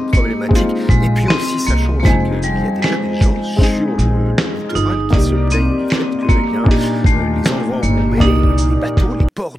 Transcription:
0.00 0.49 G#3 medium
0.00 0.15 C4 loud
0.00 0.51 C4 medium
0.00 0.53 D#4 medium
0.00 5.14 G4 medium
0.13 0.92 A#3 loud
0.13 kick medium
0.13 closed hi-hat soft
0.13 shaker soft
0.49 1.46 G#3 medium
0.49 1.47 C4 medium
0.49 kick medium
0.53 1.48 D#4 medium
0.53 1.49 F4 medium
0.53 closed hi-hat medium
0.89 1.23 A#1 medium
0.89 1.25 G#3 medium
0.89 kick medium
0.89 closed hi-hat soft
0.89 shaker soft
1.28 1.68 C4 medium
1.28 snare loud
1.28 closed hi-hat medium
1.67 2.01 C2 medium
1.67 1.81 A#3 medium
1.67 shaker soft
1.99 3.00 F3 medium
1.99 2.05 A#3 medium
2.05 2.59 F1 loud
2.05 2.22 G#3 medium
2.05 3.01 C4 medium
2.05 3.02 D#4 medium
2.05 kick loud
2.05 closed hi-hat medium
2.09 3.03 G#5 medium
2.42 2.83 G3 medium
2.42 shaker soft
2.82 4.65 G#3 medium
2.82 snare loud
2.82 closed hi-hat medium
3.21 kick medium
3.21 closed hi-hat soft
3.21 shaker soft
3.56 4.54 G#3 medium
3.56 4.55 C4 medium
3.56 kick medium
3.61 4.56 D#4 medium
3.61 4.57 G#4 medium
3.61 closed hi-hat medium
3.99 4.32 A#1 medium
3.99 closed hi-hat soft
3.99 shaker soft
4.38 snare loud
4.38 closed hi-hat medium
4.69 4.75 F4 medium
4.75 5.09 G1 medium
4.75 5.54 D#4 loud
4.75 shaker soft
5.10 5.67 C2 loud
5.10 6.08 A#3 medium
5.10 6.09 D5 medium
5.10 kick loud
5.10 closed hi-hat medium
5.15 6.10 D#4 medium
5.15 6.11 G4 medium
5.50 6.22 C4 loud
5.50 shaker soft
5.90 snare loud
5.90 closed hi-hat medium
6.23 6.28 C4 medium
6.29 7.01 A#3 medium
6.29 kick medium
6.29 closed hi-hat soft
6.29 shaker soft
6.64 7.61 A#2 medium
6.64 7.62 D4 medium
6.64 kick medium
6.68 7.63 D#4 medium
6.68 7.65 G4 medium
6.68 closed hi-hat medium
7.04 7.39 D#2 medium
7.04 7.85 A3 medium
7.04 kick medium
7.04 closed hi-hat soft
7.04 shaker soft
7.46 snare loud
7.46 closed hi-hat medium
7.83 8.16 G1 medium
7.83 8.22 A#3 medium
7.83 shaker soft
8.18 8.75 C2 loud
8.18 9.15 A#3 medium
8.18 9.29 D#4 medium
8.18 9.16 D5 medium
8.18 kick medium
8.18 closed hi-hat medium
8.22 9.17 D#4 medium
8.22 9.18 G4 medium
8.43 kick soft
8.58 shaker soft
8.97 kick medium
8.97 closed hi-hat medium
9.20 kick medium

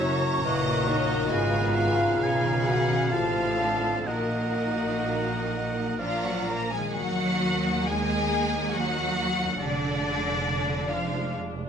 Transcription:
0.00 0.42 F#1 medium
0.00 0.42 F#2 medium
0.00 1.35 F#2 medium
0.00 0.22 C#3 medium
0.00 1.35 F#3 medium
0.00 0.44 F#3 medium
0.00 0.42 A#3 medium
0.00 0.45 C#4 medium
0.00 0.44 E4 medium
0.00 1.35 E4 medium
0.00 0.44 F#4 medium
0.00 0.64 A#4 medium
0.00 0.43 C#5 medium
0.00 1.02 C#5 medium
0.00 0.18 E5 medium
0.00 0.45 E5 medium
0.00 1.28 A#5 medium
0.00 1.04 C#6 medium
0.23 1.35 C#3 medium
0.44 1.30 A#1 medium
0.44 1.30 A#2 medium
0.44 0.89 E3 medium
0.44 0.85 A#3 medium
0.44 1.32 A#3 medium
0.44 2.18 F#4 medium
0.44 0.88 D#5 medium
0.44 2.25 F#5 medium
0.65 1.08 A#4 medium
0.86 1.33 D#3 medium
0.86 1.34 A#3 medium
0.86 1.29 D#4 medium
0.86 1.32 C#5 medium
0.86 1.28 D#5 medium
1.09 1.35 A#4 medium
1.29 2.21 G#1 medium
1.29 3.16 G#2 medium
1.29 2.21 G#2 medium
1.29 3.12 C#3 medium
1.29 2.19 B3 medium
1.29 2.66 F4 loud
1.29 2.18 B4 medium
1.29 1.77 D#5 medium
1.29 2.66 F5 medium
1.29 1.72 G#5 medium
1.29 3.12 A#5 medium
1.55 1.97 D#3 medium
1.74 3.56 D#4 medium
1.74 4.06 F5 medium
1.74 2.18 G#5 medium
1.99 2.42 D#3 medium
2.19 3.11 B1 medium
2.19 3.10 B2 medium
2.19 2.60 C#3 soft
2.19 3.13 C#4 medium
2.19 3.13 G#4 medium
2.19 3.10 B4 medium
2.19 3.09 G#5 medium
2.24 2.66 G#5 medium
2.43 2.87 D#3 soft
2.65 3.15 B3 medium
2.65 3.13 F#4 medium
2.65 3.12 F#5 medium
2.65 3.14 G#5 medium
2.88 3.16 D#3 medium
3.11 4.07 A1 medium
3.11 4.10 A2 medium
3.11 4.07 A2 medium
3.11 3.60 C3 medium
3.11 3.57 C4 medium
3.11 4.07 F4 medium
3.11 4.05 A4 medium
3.11 4.07 C5 medium
3.11 4.05 F5 medium
3.11 4.07 F5 medium
3.11 4.09 A5 medium
3.11 4.07 A5 medium
3.35 3.81 A3 soft
3.57 4.08 D3 medium
3.57 4.06 C4 medium
3.57 4.54 D#4 medium
3.82 4.11 A3 soft
4.05 5.96 A#1 medium
4.05 5.95 A#2 medium
4.05 6.00 A#2 medium
4.05 6.01 D#3 medium
4.05 5.96 A#3 medium
4.05 6.00 D#4 medium
4.05 5.99 F#4 medium
4.05 5.96 A#4 medium
4.05 6.01 D#5 medium
4.05 5.96 F#5 medium
4.05 6.00 F#5 medium
4.05 5.95 A#5 medium
4.31 4.78 F#3 soft
4.56 6.04 D#4 soft
4.79 5.27 F#3 soft
5.05 5.45 F3 soft
5.28 5.75 F#3 soft
5.52 6.82 A#3 soft
5.76 6.04 F#3 soft
5.99 6.74 A#1 medium
5.99 6.73 A#2 medium
5.99 7.00 A#2 medium
5.99 6.23 F3 medium
5.99 6.62 F3 medium
5.99 6.23 F3 medium
5.99 6.75 D4 medium
5.99 6.23 F4 medium
5.99 6.75 F4 medium
5.99 6.62 D5 medium
5.99 6.76 D5 medium
5.99 6.62 F5 medium
5.99 6.23 F5 medium
5.99 6.61 A#5 soft
5.99 6.76 A#5 medium
6.24 6.72 F3 soft
6.24 6.48 F#3 medium
6.24 6.49 F#3 medium
6.24 6.49 F#4 medium
6.24 6.49 F#5 medium
6.48 6.73 A#3 medium
6.48 7.00 D4 soft
6.48 6.73 A#4 medium
6.48 6.72 A#5 medium
6.72 7.00 F3 soft
6.72 6.95 G#3 medium
6.72 6.96 G#3 medium
6.72 6.95 G#4 medium
6.72 6.96 G#5 medium
6.78 9.55 D#3 medium
6.83 9.58 A#3 medium
6.87 9.60 D#4 soft
6.92 7.84 F#3 medium
6.92 7.85 F#3 medium
6.92 9.57 D#4 medium
6.92 9.62 F#4 medium
6.92 7.85 F#4 medium
6.92 7.82 F#5 loud
6.96 9.57 D#2 medium
6.96 9.57 A#3 medium
7.84 8.73 G#3 medium
7.84 8.74 G#3 medium
7.84 8.74 G#4 medium
7.84 8.74 G#5 medium
8.72 9.60 F#3 medium
8.72 9.60 F#4 medium
8.72 9.61 F#5 loud
8.76 9.45 F#3 medium
9.43 11.69 F2 medium
9.47 11.69 G#3 medium
9.52 11.69 D4 medium
9.56 11.69 G#3 medium
9.56 11.69 D4 medium
9.56 11.69 F4 medium
9.60 11.69 F1 medium
9.60 10.89 D3 medium
9.60 10.90 D3 medium
9.60 10.89 D4 medium
9.60 10.92 D5 loud
10.91 11.35 F3 medium
10.91 11.34 F4 medium
10.91 11.36 F5 medium

